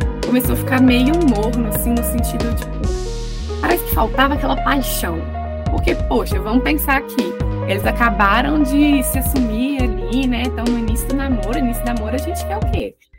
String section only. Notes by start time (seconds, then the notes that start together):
Already playing: G#3 D#4 B4
2.83 D#3 A#3 F#4
6.32 G#3 D#4 B4
9.79 D#3 A#3 F#4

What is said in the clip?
começou a ficar meio morno, assim, no sentido, tipo, parece que faltava aquela paixão. Porque, poxa, vamos pensar aqui eles acabaram de se assumir ali, né? Então, no início do namoro, início do namoro, a gente quer o quê?